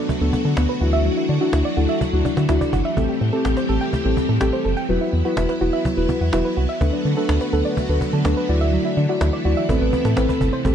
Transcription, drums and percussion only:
0.09 cajon bass loud
0.33 cajon bass medium
0.57 cajon slap loud
0.81 cajon slap soft
1.05 cajon slap soft
1.29 cajon slap soft
1.53 cajon slap loud
1.77 cajon slap soft
2.01 cajon bass loud
2.25 cajon bass medium
2.37 cajon slap medium
2.49 cajon slap loud
2.61 cajon bass medium
2.73 cajon bass loud
2.97 cajon bass loud
3.21 cajon slap soft
3.45 cajon slap loud
3.57 cajon slap medium
3.69 cajon slap soft
3.93 cajon bass loud
4.17 cajon bass medium
4.41 cajon slap loud
4.65 cajon slap soft
4.89 cajon slap soft
5.13 cajon slap soft
5.37 cajon slap loud
5.49 cajon slap medium
5.61 cajon slap soft
5.85 cajon bass loud
6.09 cajon bass medium
6.33 cajon slap loud
6.57 cajon slap soft
6.81 cajon bass loud
7.05 cajon slap soft
7.29 cajon slap loud
7.41 cajon slap medium
7.53 cajon slap soft
7.77 cajon bass loud
8.01 cajon bass medium
8.25 cajon slap loud
8.49 cajon slap soft
8.73 cajon slap soft
8.97 cajon slap soft
9.21 cajon slap loud
9.45 cajon slap soft
9.69 cajon bass loud
9.93 cajon bass medium
10.05 cajon slap medium
10.17 cajon slap loud
10.29 cajon bass medium
10.41 cajon bass loud
10.65 cajon bass loud

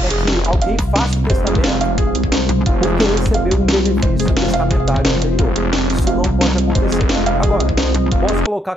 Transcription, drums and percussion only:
0.10 closed hi-hat medium
0.27 snare loud
0.27 closed hi-hat medium
0.45 closed hi-hat loud
0.53 kick loud
0.62 closed hi-hat medium
0.79 kick medium
0.79 closed hi-hat medium
0.96 snare loud
0.96 closed hi-hat medium
1.13 closed hi-hat loud
1.30 kick loud
1.30 closed hi-hat medium
1.47 closed hi-hat medium
1.55 kick loud
1.64 snare loud
1.64 closed hi-hat medium
1.81 closed hi-hat loud
1.98 kick loud
1.98 closed hi-hat medium
2.15 closed hi-hat medium
2.24 kick medium
2.32 snare loud
2.32 closed hi-hat medium
2.49 closed hi-hat medium
2.66 kick loud
2.66 closed hi-hat medium
2.83 closed hi-hat medium
3.00 snare loud
3.00 closed hi-hat medium
3.17 closed hi-hat medium
3.26 kick loud
3.34 closed hi-hat medium
3.51 kick medium
3.51 closed hi-hat medium
3.68 snare loud
3.68 closed hi-hat medium
3.85 closed hi-hat medium
4.03 kick loud
4.03 closed hi-hat medium
4.20 closed hi-hat medium
4.28 kick loud
4.37 snare loud
4.37 closed hi-hat medium
4.54 closed hi-hat medium
4.71 kick loud
4.71 closed hi-hat medium
4.88 closed hi-hat medium
4.96 kick medium
5.05 snare loud
5.05 closed hi-hat medium
5.22 closed hi-hat medium
5.39 kick loud
5.39 closed hi-hat medium
5.56 closed hi-hat medium
5.73 snare loud
5.73 closed hi-hat medium
5.90 closed hi-hat medium
5.99 kick loud
6.07 closed hi-hat medium
6.24 kick medium
6.24 closed hi-hat medium
6.41 snare loud
6.41 closed hi-hat medium
6.58 closed hi-hat medium
6.75 kick loud
6.75 closed hi-hat medium
6.92 closed hi-hat medium
7.01 kick loud
7.09 snare loud
7.09 closed hi-hat medium
7.26 closed hi-hat medium
7.43 kick loud
7.43 closed hi-hat medium
7.60 closed hi-hat medium
7.69 kick medium
7.77 snare loud
7.77 closed hi-hat medium
7.94 closed hi-hat medium
8.12 kick loud
8.12 closed hi-hat medium
8.29 closed hi-hat medium

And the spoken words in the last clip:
é que alguém faça testamento porque recebeu um benefício testamentário anterior. Isso não pode acontecer. Agora, posso colocar